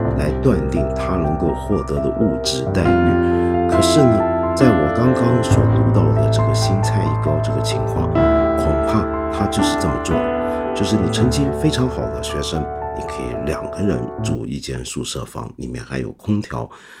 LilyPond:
\new Staff \with { instrumentName = "Grand piano" } { \time 3/4 \key a \phrygian \tempo 4 = 64 << { c,16 g'16 bes'16 e''16 d'''16 g''16 bes''16 d'''16 e''16 bes'16 g'16 g,16 | f,16 g'16 a'16 f''16 c'''16 g''16 a''16 c'''16 f''16 a'16 g'16 c16 | a,,16 g'16 a'16 e''16 c'''16 g''16 a''16 c'''16 e''16 a'16 g'16 e,16 | \key d \mixolydian d,16 g'16 a'16 e''16 c'''16 g''16 a''16 c'''16 e''16 a'16 g'16 a,16 |
d,16 fis'16 a'16 e''16 d'''16 fis''16 a''16 d'''16 e''16 a'16 fis'16 a,16 | } \\ { c'2~ c'8 r8 | f'4 e'4 d'8 c'8~ | c'2~ c'8 r8 | e'4. d'8 b4 |
a2 r4 | } >> }